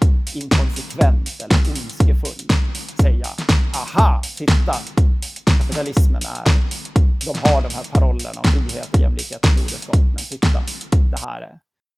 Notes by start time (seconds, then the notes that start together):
0.02 kick, closed hi-hat
0.27 open hi-hat
0.41 closed hi-hat
0.51 kick, snare, closed hi-hat
0.76 open hi-hat
0.90 closed hi-hat
1.01 kick, closed hi-hat
1.26 open hi-hat
1.40 closed hi-hat
1.51 kick, snare, closed hi-hat
1.65 open hi-hat
1.75 open hi-hat
1.89 closed hi-hat
2.00 kick, closed hi-hat
2.25 open hi-hat
2.39 closed hi-hat
2.50 kick, snare, closed hi-hat
2.75 open hi-hat
2.89 closed hi-hat
2.99 kick, closed hi-hat
3.24 open hi-hat
3.38 snare, closed hi-hat
3.49 kick, snare, closed hi-hat
3.74 open hi-hat
3.88 closed hi-hat
3.98 kick, closed hi-hat
4.23 open hi-hat
4.37 closed hi-hat
4.48 kick, snare, closed hi-hat
4.73 open hi-hat
4.87 closed hi-hat
4.98 kick, closed hi-hat
5.22 open hi-hat
5.36 closed hi-hat
5.47 kick, snare, closed hi-hat
5.61 open hi-hat
5.72 snare, open hi-hat
5.86 closed hi-hat
5.97 kick, closed hi-hat
6.21 open hi-hat
6.35 closed hi-hat
6.46 kick, snare, closed hi-hat
6.71 open hi-hat
6.85 closed hi-hat
6.96 kick, closed hi-hat
7.21 open hi-hat
7.35 snare, closed hi-hat
7.45 kick, snare, closed hi-hat
7.70 open hi-hat
7.84 closed hi-hat
7.95 kick, closed hi-hat
8.19 open hi-hat
8.34 closed hi-hat
8.44 kick, snare, closed hi-hat
8.69 open hi-hat
8.83 closed hi-hat
8.94 kick, closed hi-hat
9.19 open hi-hat
9.33 closed hi-hat
9.44 kick, snare, closed hi-hat
9.57 open hi-hat
9.68 open hi-hat
9.82 closed hi-hat
9.93 kick, closed hi-hat
10.18 open hi-hat
10.32 closed hi-hat
10.43 kick, snare, closed hi-hat
10.68 open hi-hat
10.81 closed hi-hat
10.92 kick, closed hi-hat
11.17 open hi-hat